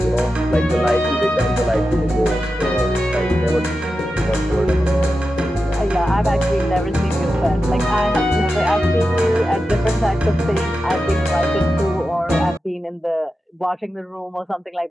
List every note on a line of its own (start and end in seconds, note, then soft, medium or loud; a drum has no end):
0.00 0.49 A#1 medium
0.00 0.12 F#3 medium
0.00 0.12 F#4 medium
0.00 0.12 F#5 medium
0.00 high conga soft
0.00 maracas medium
0.17 0.32 A#3 medium
0.17 0.33 A#4 medium
0.17 0.33 A#5 medium
0.17 high bongo medium
0.17 high conga soft
0.17 high timbale medium
0.17 maracas medium
0.35 0.64 D#3 medium
0.35 0.64 D#4 medium
0.35 0.64 D#5 medium
0.35 high bongo soft
0.35 high conga soft
0.35 high timbale medium
0.35 maracas soft
0.53 1.34 D#2 medium
0.53 0.69 C#5 loud
0.53 high bongo soft
0.53 low bongo medium
0.53 high conga medium
0.53 maracas soft
0.70 0.98 F#3 medium
0.70 0.98 F#4 medium
0.70 2.08 D#5 loud
0.70 0.98 F#5 medium
0.70 high bongo soft
0.70 maracas medium
0.87 high bongo medium
0.87 high conga soft
0.87 high timbale loud
0.87 maracas medium
1.04 1.33 A#3 medium
1.04 1.33 A#4 medium
1.04 1.33 A#5 medium
1.04 high bongo soft
1.04 high conga soft
1.04 high timbale medium
1.04 maracas soft
1.22 high bongo medium
1.22 high conga medium
1.22 maracas soft
1.39 1.72 A#1 medium
1.39 1.53 F#3 medium
1.39 1.53 F#4 medium
1.39 1.54 F#5 medium
1.39 high conga soft
1.39 low conga medium
1.39 high timbale medium
1.39 maracas medium
1.56 1.71 A#3 medium
1.56 1.71 A#4 medium
1.56 1.71 A#5 medium
1.56 high bongo medium
1.56 high conga soft
1.56 high timbale medium
1.56 maracas medium
1.74 1.90 A#1 medium
1.74 2.03 D#3 medium
1.74 2.03 D#4 medium
1.74 2.03 D#5 medium
1.74 high bongo soft
1.74 high conga soft
1.74 high timbale loud
1.74 maracas soft
1.91 2.72 G#1 medium
1.91 high bongo soft
1.91 low bongo medium
1.91 high conga medium
1.91 high timbale medium
1.91 maracas soft
2.09 2.23 F#3 medium
2.09 2.23 F#4 medium
2.09 2.24 F#5 medium
2.09 high bongo soft
2.09 high conga medium
2.09 low timbale medium
2.09 maracas medium
2.26 2.55 D#3 medium
2.26 2.55 D#4 medium
2.26 2.59 B4 loud
2.26 2.55 D#5 medium
2.26 high bongo medium
2.26 high conga soft
2.26 high timbale medium
2.26 maracas medium
2.43 high bongo soft
2.43 high conga soft
2.43 high timbale medium
2.43 maracas soft
2.60 2.75 F#3 medium
2.60 2.76 F#4 medium
2.60 2.75 G#4 medium
2.60 2.93 D#5 loud
2.60 high bongo medium
2.60 high conga medium
2.60 high timbale medium
2.60 maracas soft
2.78 3.26 B1 medium
2.78 3.08 F#3 medium
2.78 3.08 F#4 medium
2.78 3.08 G#4 medium
2.78 high conga soft
2.78 maracas medium
2.95 3.12 C#5 loud
2.95 high bongo medium
2.95 high conga soft
2.95 high timbale medium
2.95 maracas medium
3.13 3.41 F#3 medium
3.13 3.42 F#4 medium
3.13 3.42 G#4 medium
3.13 3.65 B4 loud
3.13 high bongo soft
3.13 high conga soft
3.13 high timbale medium
3.13 maracas soft
3.30 4.11 D#2 medium
3.30 high bongo soft
3.30 low bongo medium
3.30 high conga medium
3.30 low timbale medium
3.30 maracas soft
3.47 3.76 D#3 medium
3.47 3.76 D#4 medium
3.47 3.76 D#5 medium
3.47 high bongo soft
3.47 high conga medium
3.47 maracas medium
3.65 4.69 A#4 medium
3.65 high bongo medium
3.65 high conga soft
3.65 high timbale medium
3.65 maracas medium
3.82 4.11 F#3 medium
3.82 4.11 F#4 medium
3.82 4.11 A#4 medium
3.82 high bongo soft
3.82 high conga soft
3.82 high timbale medium
3.82 maracas soft
3.99 high bongo medium
3.99 high conga medium
3.99 maracas soft
4.16 4.48 G#1 medium
4.16 4.31 F#3 medium
4.16 4.31 F#4 medium
4.16 4.31 G#4 medium
4.16 high conga soft
4.16 low conga medium
4.16 high timbale medium
4.16 maracas medium
4.33 4.48 D#3 medium
4.33 4.48 D#4 medium
4.33 4.48 D#5 medium
4.33 high bongo medium
4.33 high conga soft
4.33 high timbale medium
4.33 maracas medium
4.50 4.67 C2 medium
4.50 4.79 F#3 medium
4.50 4.79 F#4 medium
4.50 4.79 G#4 medium
4.50 high bongo soft
4.50 high conga soft
4.50 maracas soft
4.67 5.49 C#2 loud
4.67 high bongo soft
4.67 low bongo medium
4.67 high conga medium
4.67 high timbale medium
4.67 maracas soft
4.86 5.00 C#3 medium
4.86 5.00 C#4 medium
4.86 5.00 C#5 medium
4.86 high bongo soft
4.86 high conga medium
4.86 high timbale medium
4.86 maracas medium
5.03 5.32 C#3 medium
5.03 5.32 C#4 medium
5.03 5.32 C#5 medium
5.03 high bongo medium
5.03 high conga soft
5.03 high timbale medium
5.03 maracas medium
5.20 high bongo soft
5.20 high conga soft
5.20 high timbale medium
5.20 maracas soft
5.38 5.52 F3 medium
5.38 5.53 F4 medium
5.38 5.53 G#4 medium
5.38 high bongo medium
5.38 high conga loud
5.38 high timbale loud
5.38 maracas soft
5.54 6.03 G#1 medium
5.54 5.83 F3 medium
5.54 5.84 F4 medium
5.54 5.84 G#4 medium
5.54 high conga soft
5.54 maracas medium
5.72 high bongo medium
5.72 high conga soft
5.72 high timbale medium
5.72 maracas medium
5.90 6.18 F3 medium
5.90 6.18 F4 medium
5.90 6.18 G#4 medium
5.90 high bongo soft
5.90 high conga soft
5.90 high timbale loud
5.90 maracas soft
6.06 6.87 A#1 loud
6.06 high bongo soft
6.06 low bongo medium
6.06 high conga medium
6.06 low timbale medium
6.06 maracas soft
6.24 6.53 C#3 medium
6.24 6.53 C#4 medium
6.24 6.53 C#5 medium
6.24 high bongo soft
6.24 high conga medium
6.24 maracas medium
6.41 high bongo medium
6.41 high conga soft
6.41 high timbale medium
6.41 maracas medium
6.59 6.87 E3 medium
6.59 6.87 E4 medium
6.59 6.87 G#4 medium
6.59 high bongo soft
6.59 high conga soft
6.59 high timbale medium
6.59 maracas soft
6.76 high bongo medium
6.76 high conga medium
6.76 maracas soft
6.93 7.26 D#2 medium
6.93 7.08 G3 medium
6.93 7.07 G4 medium
6.93 7.08 A#4 medium
6.93 high conga soft
6.93 low conga medium
6.93 high timbale loud
6.93 maracas medium
7.11 7.25 C#3 medium
7.11 7.25 C#4 medium
7.11 7.26 C#5 medium
7.11 high bongo medium
7.11 high conga soft
7.11 high timbale medium
7.11 maracas medium
7.23 high timbale medium
7.28 7.44 A#1 medium
7.28 7.56 G3 medium
7.28 7.56 G4 medium
7.28 7.56 A#4 medium
7.28 high bongo soft
7.28 high conga soft
7.28 maracas soft
7.34 high timbale medium
7.45 8.26 G#1 medium
7.45 high bongo soft
7.45 low bongo medium
7.45 high conga medium
7.45 maracas soft
7.62 7.76 B2 medium
7.62 7.77 B3 medium
7.62 7.77 B4 medium
7.62 high bongo soft
7.62 high conga medium
7.62 maracas medium
7.68 low timbale medium
7.80 8.08 B2 medium
7.80 8.08 B3 medium
7.80 8.08 B4 medium
7.80 8.13 D#5 loud
7.80 high bongo medium
7.80 high conga soft
7.80 high timbale medium
7.80 maracas medium
7.97 high bongo soft
7.97 high conga soft
7.97 high timbale medium
7.97 maracas soft
8.14 8.28 D#3 medium
8.14 8.28 D#4 medium
8.14 8.29 F#4 medium
8.14 8.47 F#5 loud
8.14 high bongo medium
8.14 high conga loud
8.14 high timbale medium
8.14 maracas soft
8.31 8.79 D#2 medium
8.31 8.60 D#3 medium
8.31 8.60 D#4 medium
8.31 8.60 F#4 medium
8.31 high conga soft
8.31 maracas medium
8.49 8.65 F5 loud
8.49 high bongo medium
8.49 high conga soft
8.49 high timbale medium
8.49 maracas medium
8.66 8.94 D#3 medium
8.66 8.94 D#4 medium
8.66 8.95 F#4 medium
8.66 9.15 D#5 loud
8.66 high bongo soft
8.66 high timbale loud
8.66 maracas soft
8.83 9.64 F2 loud
8.83 high bongo soft
8.83 low bongo medium
8.83 high conga medium
8.83 maracas soft
9.01 9.29 B2 medium
9.01 9.29 B3 medium
9.01 9.30 B4 medium
9.01 high bongo soft
9.01 maracas medium
9.18 9.83 B4 medium
9.18 high bongo medium
9.18 high conga soft
9.18 high timbale medium
9.18 maracas medium
9.34 9.63 D#3 medium
9.34 9.63 D#4 medium
9.34 9.64 F4 medium
9.34 high bongo soft
9.34 high conga soft
9.34 high timbale medium
9.34 maracas soft
9.52 high bongo medium
9.52 high conga medium
9.52 maracas soft
9.69 10.18 A#1 medium
9.69 9.84 D3 medium
9.69 9.84 D4 medium
9.69 9.84 F4 medium
9.69 high conga soft
9.69 low conga medium
9.69 high timbale medium
9.69 maracas medium
9.86 10.01 A#2 medium
9.86 10.01 A#3 medium
9.86 10.01 A#4 medium
9.86 high bongo medium
9.86 high conga soft
9.86 high timbale medium
9.86 maracas loud
10.04 10.32 D3 medium
10.04 10.33 D4 medium
10.04 10.33 F4 medium
10.04 high bongo soft
10.04 high conga soft
10.04 maracas soft
10.21 11.03 D#2 loud
10.21 high bongo soft
10.21 low bongo medium
10.21 high conga medium
10.21 high timbale medium
10.21 maracas soft
10.39 10.53 A#2 medium
10.39 10.53 A#3 medium
10.39 10.53 A#4 medium
10.39 high bongo soft
10.39 high conga medium
10.39 high timbale medium
10.39 maracas medium
10.55 10.84 A#2 medium
10.55 10.84 A#3 medium
10.55 10.85 A#4 medium
10.55 10.90 A#4 loud
10.55 high bongo medium
10.55 high conga soft
10.55 high timbale medium
10.55 maracas medium
10.73 high bongo soft
10.73 high conga soft
10.73 high timbale medium
10.73 maracas soft
10.90 11.05 C#3 medium
10.90 11.05 C#4 medium
10.90 11.05 D#4 medium
10.90 11.09 D#5 loud
10.90 high bongo medium
10.90 high conga loud
10.90 high timbale medium
10.90 maracas soft
11.08 11.57 D#2 medium
11.08 11.37 C#3 medium
11.08 11.37 C#4 medium
11.08 11.37 D#4 medium
11.08 11.27 C#5 loud
11.08 high conga soft
11.08 maracas medium
11.26 11.92 D#5 loud
11.26 high bongo medium
11.26 high conga soft
11.26 high timbale medium
11.26 maracas medium
11.41 11.71 C#3 medium
11.41 11.71 C#4 medium
11.41 11.71 D#4 medium
11.41 high bongo soft
11.41 high conga soft
11.41 high timbale loud
11.41 maracas soft
11.60 11.92 D#2 medium
11.60 high bongo soft
11.60 low bongo medium
11.60 high conga medium
11.60 low timbale medium
11.60 maracas soft
11.77 11.91 A#2 medium
11.77 11.92 A#3 medium
11.77 11.92 A#4 medium
11.77 high bongo soft
11.77 maracas medium
12.29 12.42 D#2 medium
12.29 12.40 A#3 loud
12.29 12.40 C#4 medium
12.29 12.40 D#4 loud
12.29 12.38 A#4 medium
12.29 12.38 C#5 loud
12.29 12.38 D#5 medium
12.29 low bongo medium
12.29 high conga loud
12.29 high timbale loud
12.29 maracas loud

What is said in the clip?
You know, like the lightly they come, the lightly they go. So I never take too much burden on things. Uh, yeah, I've actually never seen you sweat. Like I have never. I've seen you at different types of things. I've been invited to, or I've been in the watching the room or something like